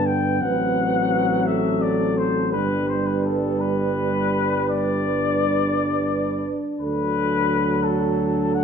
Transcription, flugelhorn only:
0.06 0.43 G5 medium
0.41 1.48 F#5 medium
1.47 1.83 E5 medium
1.82 2.19 D5 medium
2.18 2.52 C5 medium
2.53 2.88 B4 medium
2.89 3.08 C5 medium
3.07 3.24 B4 medium
3.24 3.62 A4 medium
3.60 4.69 B4 medium
4.70 6.50 D5 medium
6.81 7.85 B4 medium
7.83 8.55 A4 medium
8.54 8.63 F#5 medium

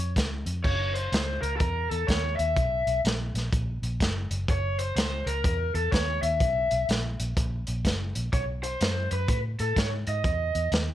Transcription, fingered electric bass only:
0.00 0.14 F2 medium
0.16 0.43 C#2 medium
0.46 0.62 F2 medium
0.65 1.07 F#1 medium
1.12 1.39 C#2 medium
1.42 1.58 C#2 medium
1.60 1.87 E2 medium
1.91 2.07 E2 medium
2.09 2.35 D#2 medium
2.39 2.54 D#2 medium
2.56 2.83 B1 medium
2.87 3.02 B1 medium
3.04 3.31 A#1 loud
3.34 3.50 A#1 medium
3.53 3.79 A#1 medium
3.82 3.98 A#1 medium
4.01 4.27 F#1 medium
4.31 4.46 F#1 medium
4.49 4.91 F#1 medium
4.96 5.23 C#2 medium
5.26 5.42 C#2 medium
5.45 5.71 E2 medium
5.74 5.90 E2 medium
5.92 6.19 D#2 medium
6.22 6.38 D#2 medium
6.41 6.67 B1 medium
6.72 6.87 B1 medium
6.89 7.15 A#1 medium
7.20 7.35 A#1 medium
7.37 7.64 A#1 medium
7.68 7.83 A#1 medium
7.85 8.11 F#1 medium
8.16 8.31 A#1 medium
8.33 8.75 B1 medium
8.81 9.08 F#2 medium
9.11 9.27 F#2 medium
9.28 9.55 A2 medium
9.60 9.75 A2 medium
9.77 10.03 G#2 medium
10.07 10.23 G#2 medium
10.24 10.51 E2 medium
10.55 10.70 E2 medium
10.72 10.94 D#2 medium

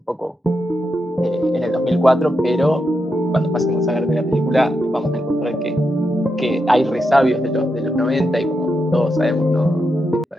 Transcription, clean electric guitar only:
0.46 1.14 A4 loud
1.18 1.64 C5 medium
1.67 1.90 C5 medium
2.39 3.08 A#4 loud
3.12 3.57 A4 medium
3.60 3.83 G4 medium
4.32 5.01 A4 medium
5.05 5.50 D5 medium
5.54 5.77 D5 medium
6.26 6.95 C5 loud
6.98 7.21 D#5 medium
7.23 7.69 D5 medium
8.20 8.89 A4 loud
8.92 9.38 C5 medium
9.41 9.64 C5 medium
10.13 10.24 A#4 loud

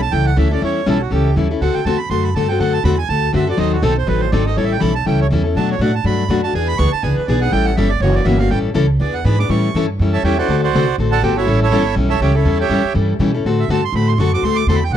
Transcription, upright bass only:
0.00 0.12 B1 medium
0.13 0.37 C#2 medium
0.37 0.61 D2 medium
0.62 0.86 E2 medium
0.87 1.11 B1 medium
1.12 1.35 C#2 medium
1.36 1.60 D#2 medium
1.61 1.74 D2 medium
1.76 muted upright bass stroke soft
1.85 2.09 E2 medium
2.10 2.34 F#2 medium
2.34 2.59 G2 medium
2.59 2.83 F#2 medium
2.84 3.08 E2 loud
3.09 3.33 D2 medium
3.34 3.57 F#2 medium
3.58 3.82 D#2 medium
3.82 4.07 B1 medium
4.08 4.32 A1 medium
4.32 4.56 G#1 medium
4.58 4.81 A1 medium
4.82 5.06 B1 medium
5.06 5.30 C#2 medium
5.30 5.55 E2 medium
5.55 5.78 B2 medium
5.79 6.03 A2 medium
6.04 6.28 G2 medium
6.28 6.53 F#2 medium
6.53 6.78 E2 medium
6.79 6.92 D2 medium
6.93 muted upright bass stroke soft
7.03 7.16 C#2 medium
7.18 muted upright bass stroke soft
7.28 7.52 B1 medium
7.53 7.76 A1 medium
7.77 8.00 G1 medium
8.00 8.24 F#1 medium
8.25 8.50 G1 medium
8.50 8.74 A1 medium
8.75 8.99 C#2 medium
9.00 9.24 E2 medium
9.25 9.49 G#2 loud
9.49 9.74 A2 medium
9.74 9.98 G2 medium
9.99 10.23 F#2 medium
10.23 10.48 E2 medium
10.48 10.72 D2 medium
10.73 10.97 C2 medium
10.98 11.21 A1 medium
11.22 11.46 G1 medium
11.46 11.71 A1 medium
11.71 11.96 G1 medium
11.96 12.20 B1 medium
12.20 12.44 C#2 medium
12.45 12.69 E2 medium
12.70 12.83 F#2 medium
12.84 muted upright bass stroke soft
12.95 13.19 G2 medium
13.19 13.44 B2 medium
13.45 13.68 A2 medium
13.68 13.92 G2 medium
13.92 14.17 A2 medium
14.18 14.41 F#2 medium
14.42 14.66 D2 medium
14.67 14.90 E2 medium
14.90 14.97 C2 medium

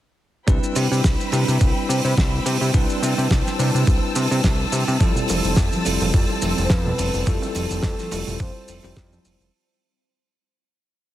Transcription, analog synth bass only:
0.48 0.60 C2 loud
0.76 0.88 C3 loud
0.91 1.01 C3 medium
1.04 1.16 C2 medium
1.33 1.44 C3 loud
1.48 1.58 C3 medium
1.61 1.73 C2 medium
1.89 2.01 C3 medium
2.05 2.14 C3 loud
2.17 2.40 C2 loud
2.46 2.58 C3 loud
2.61 2.71 C3 medium
2.74 2.86 C2 loud
3.03 3.14 C3 loud
3.18 3.28 C3 medium
3.31 3.43 C2 medium
3.59 3.71 C3 loud
3.75 3.84 C3 medium
3.87 3.99 C2 medium
4.16 4.28 C3 medium
4.31 4.41 C3 loud
4.44 4.66 C2 loud
4.72 4.84 C3 loud
4.88 4.98 C3 medium
5.00 5.12 F2 loud
5.29 5.41 F1 loud
5.45 5.54 F1 medium
5.57 5.69 F2 medium
5.86 5.97 F1 loud
6.01 6.11 F1 medium
6.14 6.26 F2 medium
6.42 6.54 F1 loud
6.58 6.67 F1 loud
6.70 6.93 F2 loud
6.99 7.11 F1 loud
7.14 7.24 F1 medium
7.27 7.39 F2 loud
7.55 7.67 F1 loud
7.71 7.81 F1 medium
7.83 7.95 F2 medium
8.12 8.24 F1 loud
8.27 8.37 F1 medium
8.40 8.52 F2 medium
8.68 8.80 F1 medium
8.84 8.94 F1 loud
8.97 9.19 F2 loud
9.25 9.37 F1 loud
9.40 9.50 F1 medium

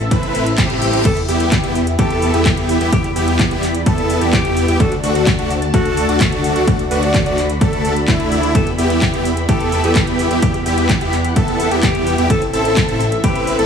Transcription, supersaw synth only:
0.11 0.44 C4 medium
0.11 0.44 E4 medium
0.11 0.44 B4 loud
0.58 1.02 C4 loud
0.58 1.02 E4 medium
0.58 1.02 G4 loud
1.05 1.17 B3 medium
1.05 1.17 E4 medium
1.28 1.61 B3 medium
1.28 1.61 E4 medium
1.28 1.61 G4 loud
1.64 1.76 B3 medium
1.64 1.76 E4 medium
1.64 1.76 G4 loud
1.99 2.31 B3 medium
1.99 2.31 E4 medium
1.99 2.31 A4 loud
2.34 2.78 B3 medium
2.34 2.78 E4 medium
2.34 2.78 G4 medium
2.81 2.91 B3 medium
2.81 2.91 E4 medium
2.81 2.91 G4 loud
2.93 3.05 B3 medium
2.93 3.05 E4 medium
3.16 3.48 B3 medium
3.16 3.48 E4 medium
3.16 3.48 G4 loud
3.51 3.63 B3 loud
3.51 3.63 E4 medium
3.51 3.63 G4 loud
3.86 4.19 B3 medium
3.86 4.19 E4 medium
3.86 4.19 A4 loud
4.21 4.66 B3 medium
4.21 4.66 E4 medium
4.21 4.66 G4 medium
4.68 4.78 B3 medium
4.68 4.78 E4 medium
4.68 4.78 G4 loud
4.80 4.92 D4 medium
5.03 5.36 A3 medium
5.03 5.36 D4 medium
5.03 5.36 F#4 loud
5.39 5.51 A3 medium
5.39 5.51 D4 medium
5.39 5.51 F#4 loud
5.74 6.06 A3 medium
5.74 6.06 D4 medium
5.74 6.06 A4 loud
6.09 6.53 A3 medium
6.09 6.53 D4 medium
6.09 6.53 F#4 medium
6.56 6.66 A3 medium
6.56 6.66 D4 medium
6.56 6.66 F#4 loud
6.67 6.80 A3 medium
6.67 6.80 D4 medium
6.67 6.80 F#4 medium
6.91 7.23 A3 medium
6.91 7.23 D4 medium
6.91 7.23 F#4 loud
7.26 7.38 A3 medium
7.26 7.38 D4 medium
7.26 7.38 F#4 loud
7.61 7.94 A3 medium
7.61 7.94 D4 medium
7.61 7.94 A4 loud
8.08 8.52 A3 loud
8.08 8.52 D4 medium
8.08 8.52 E4 loud
8.55 8.67 B3 medium
8.55 8.67 E4 medium
8.78 9.11 B3 medium
8.78 9.11 E4 medium
8.78 9.11 G4 loud
9.14 9.26 B3 medium
9.14 9.26 E4 medium
9.14 9.26 G4 loud
9.49 9.81 B3 loud
9.49 9.81 E4 medium
9.49 9.81 A4 loud
9.84 10.28 B3 medium
9.84 10.28 E4 medium
9.84 10.28 G4 medium
10.31 10.41 B3 medium
10.31 10.41 E4 medium
10.31 10.41 G4 medium
10.43 10.55 B3 medium
10.43 10.55 E4 medium
10.43 10.55 G4 medium
10.66 10.98 B3 medium
10.66 10.98 E4 medium
10.66 10.98 G4 loud
11.01 11.13 B3 medium
11.01 11.13 E4 medium
11.01 11.13 G4 loud
11.36 11.69 B3 medium
11.36 11.69 E4 medium
11.36 11.69 A4 loud
11.71 12.15 B3 medium
11.71 12.15 E4 medium
11.71 12.15 G4 medium
12.18 12.28 B3 medium
12.18 12.28 E4 medium
12.18 12.28 G4 loud
12.30 12.42 C4 medium
12.30 12.42 E4 medium
12.30 12.42 A4 medium
12.53 12.86 C4 medium
12.53 12.86 E4 medium
12.53 12.86 A4 loud
12.89 13.01 C4 medium
12.89 13.01 E4 medium
12.89 13.01 A4 loud
13.24 13.56 C4 medium
13.24 13.56 E4 medium
13.24 13.56 B4 loud
13.59 13.65 C4 medium
13.59 13.65 E4 medium
13.59 13.65 A4 medium

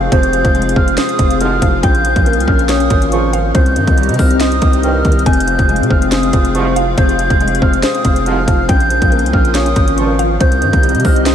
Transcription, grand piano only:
0.00 0.12 C3 loud
0.00 0.33 F3 medium
0.00 0.55 G#3 medium
0.00 0.77 C4 medium
0.00 0.33 C5 loud
0.12 1.19 C3 loud
0.33 1.40 F3 medium
0.55 1.62 G#3 medium
0.77 1.18 C4 medium
0.98 1.83 C5 loud
1.19 1.83 C4 medium
1.62 1.83 F3 medium
1.83 2.91 C#3 loud
2.05 3.12 F3 medium
2.26 3.33 A#3 medium
2.48 2.89 C#4 medium
2.69 3.55 C#5 loud
2.90 3.55 C#4 medium
3.33 3.55 F3 medium
3.55 4.62 C3 medium
3.76 4.83 D#3 medium
3.97 5.05 G3 medium
4.19 4.60 C4 medium
4.41 5.26 C5 loud
4.62 5.26 C4 loud
5.05 5.26 D#3 medium
5.26 6.33 C3 medium
5.47 6.54 F3 medium
5.69 6.76 G#3 medium
5.90 6.32 C4 medium
6.12 7.19 C5 medium
6.33 7.40 C4 medium
6.77 7.17 F3 medium
6.98 8.05 C3 loud
7.19 8.26 F3 medium
7.40 8.48 G#3 medium
7.62 8.03 C4 medium
7.84 8.69 C5 loud
8.05 8.69 C4 medium
8.48 8.69 F3 medium
8.69 9.76 C#3 loud
8.91 9.98 F3 medium
9.12 10.19 A#3 medium
9.33 9.74 C#4 medium
9.55 10.41 C#5 loud
9.76 10.40 C#4 medium
10.19 10.40 F3 medium
10.40 11.35 C3 medium
10.62 11.35 D#3 medium
10.83 11.35 G3 medium
11.05 11.35 C4 medium
11.26 11.35 C5 loud

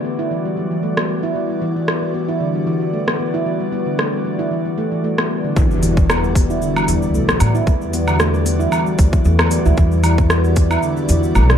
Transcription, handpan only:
0.05 0.17 B3 medium
0.19 0.30 E4 medium
0.31 0.44 E3 medium
0.45 0.52 G3 medium
0.57 0.70 F#3 medium
0.71 0.78 E3 medium
0.83 0.91 A3 medium
0.97 1.08 B3 medium
1.09 1.22 B3 medium
1.23 1.30 E4 medium
1.36 1.49 E3 medium
1.50 1.57 G3 medium
1.62 1.75 E3 medium
1.76 1.87 E3 medium
1.88 2.02 B3 medium
2.03 2.14 G3 medium
2.14 2.28 B3 medium
2.28 2.40 E4 medium
2.40 2.54 D3 medium
2.55 2.62 G3 medium
2.67 2.80 E3 medium
2.81 2.92 E3 medium
2.93 3.02 A3 medium
3.08 3.18 B3 medium
3.19 3.33 B3 medium
3.34 3.45 E4 loud
3.46 3.60 E3 medium
3.60 3.67 G3 medium
3.72 3.86 B3 medium
3.86 3.97 D3 medium
3.98 4.07 A3 medium
4.13 4.24 G3 medium
4.24 4.38 B3 medium
4.39 4.51 E4 medium
4.51 4.65 E3 medium
4.65 4.72 G3 medium
4.78 4.86 A3 medium
4.92 5.03 E3 medium
5.04 5.18 A3 medium
5.18 5.29 B3 medium
5.30 5.43 B3 medium
5.44 5.55 D3 medium
5.56 5.70 E3 medium
5.71 5.78 G3 medium
5.83 5.96 E3 loud
5.97 6.08 E3 medium
6.09 6.23 B3 medium
6.24 6.35 G3 medium
6.36 6.49 B3 medium
6.50 6.61 E4 medium
6.62 6.76 D3 medium
6.76 6.83 G3 medium
6.88 7.01 E3 loud
7.03 7.13 E3 medium
7.14 7.23 A3 medium
7.29 7.40 B3 medium
7.41 7.55 B3 medium
7.55 7.66 E4 loud
7.67 7.81 E3 medium
7.81 7.88 G3 medium
7.94 8.07 B3 loud
8.08 8.19 D3 medium
8.20 8.28 A3 medium
8.34 8.45 G3 medium
8.45 8.59 B3 medium
8.59 8.71 E4 loud
8.72 8.86 E3 medium
8.86 8.93 G3 medium
8.98 9.12 F#3 medium
9.13 9.20 E3 medium
9.25 9.33 A3 medium
9.39 9.50 B3 medium
9.51 9.64 B3 medium
9.65 9.72 E4 loud
9.77 9.91 E3 medium
9.92 9.99 G3 medium
10.04 10.17 E3 loud
10.18 10.29 E3 medium
10.30 10.44 B3 medium
10.44 10.56 G3 medium
10.56 10.70 B3 medium
10.71 10.82 E4 loud
10.83 10.96 D3 medium
10.96 11.04 G3 medium
11.09 11.22 E3 loud
11.23 11.34 E3 medium
11.35 11.43 A3 medium
11.49 11.58 B3 medium

